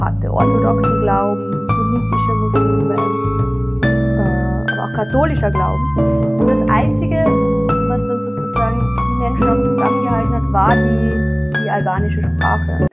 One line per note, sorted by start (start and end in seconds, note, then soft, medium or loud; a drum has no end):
0.00 0.34 G#1 loud
0.00 0.41 E3 medium
0.00 0.40 F#3 soft
0.00 0.40 C#4 medium
0.00 0.40 C#5 medium
0.00 0.40 D5 medium
0.39 1.14 A1 loud
0.39 2.03 A2 medium
0.39 2.04 G#3 medium
0.39 0.48 C4 medium
0.39 2.05 B4 medium
0.39 0.84 C#6 medium
0.39 muted conga soft
0.47 2.07 C#4 medium
0.84 1.64 E6 medium
0.84 high conga medium
1.52 high conga medium
1.68 2.76 A1 medium
1.68 2.12 D6 medium
1.68 muted conga soft
1.68 low conga medium
1.96 low conga medium
2.12 2.56 C#6 medium
2.53 3.77 A2 medium
2.53 3.77 C#4 medium
2.53 3.77 G#4 medium
2.53 3.78 A4 medium
2.53 2.65 E6 loud
2.80 high conga medium
2.96 3.85 C#6 medium
2.96 muted conga soft
3.24 3.38 G#1 loud
3.39 3.77 B1 loud
3.39 muted conga soft
3.39 low conga medium
3.82 4.58 C2 loud
3.82 5.46 C3 medium
3.82 5.47 A3 medium
3.82 5.47 E4 medium
3.82 5.48 D5 medium
3.82 4.71 A6 loud
4.26 muted conga soft
4.26 high conga medium
4.68 5.56 G6 loud
4.94 muted fingered electric bass stroke soft
4.94 high conga medium
5.10 6.20 D2 medium
5.10 muted conga soft
5.10 low conga medium
5.37 low conga medium
5.53 6.79 C6 medium
5.53 muted conga soft
5.96 6.39 C3 medium
5.96 6.39 A3 medium
5.96 6.40 E4 medium
5.96 6.40 D5 medium
6.23 high conga medium
6.39 6.67 A#1 loud
6.39 7.21 A#2 medium
6.39 7.22 A3 medium
6.39 7.22 D4 medium
6.39 6.48 B4 medium
6.39 muted conga soft
6.48 7.26 C5 medium
6.67 6.81 C2 medium
6.82 7.20 G#1 medium
6.82 muted conga soft
6.82 low conga medium
7.25 8.01 A1 loud
7.25 8.89 A2 medium
7.25 8.90 G#3 medium
7.25 8.90 C#4 medium
7.25 8.90 B4 medium
7.25 7.65 C#6 medium
7.69 8.50 E6 loud
7.69 muted conga soft
7.69 high conga medium
8.37 high conga medium
8.54 9.62 B1 medium
8.54 8.99 D6 medium
8.54 muted conga soft
8.54 low conga medium
8.80 low conga medium
8.96 9.37 C#6 medium
8.96 muted conga soft
9.38 10.62 A2 medium
9.38 10.63 G#3 medium
9.38 9.48 C4 medium
9.38 10.64 B4 medium
9.38 muted conga soft
9.42 9.50 E6 medium
9.47 10.66 C#4 medium
9.65 high conga medium
9.78 9.83 D6 medium
9.78 muted conga soft
9.86 10.72 C#6 loud
10.10 10.23 A1 loud
10.24 10.63 C#2 loud
10.24 low conga medium
10.66 11.44 D2 loud
10.66 12.31 D3 medium
10.66 12.32 A3 medium
10.66 12.32 F#4 medium
10.66 12.32 C#5 medium
10.71 11.57 A6 loud
11.11 high conga medium
11.52 12.42 G#6 medium
11.52 muted conga soft
11.80 high conga medium
11.96 12.88 E2 medium
11.96 low conga medium
12.23 low conga medium
12.39 12.88 A6 medium
12.39 muted conga soft
12.80 12.88 D3 medium
12.80 12.88 A3 medium
12.80 12.88 F#4 medium
12.80 12.88 C#5 medium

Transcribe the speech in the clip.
hatte, orthodoxen Glauben, sunnitische Muslime, äh, aber auch katholischer Glauben. Und das Einzige, was dann sozusagen die Menschen auch zusammengehalten hat, war die, die albanische Sprache. Und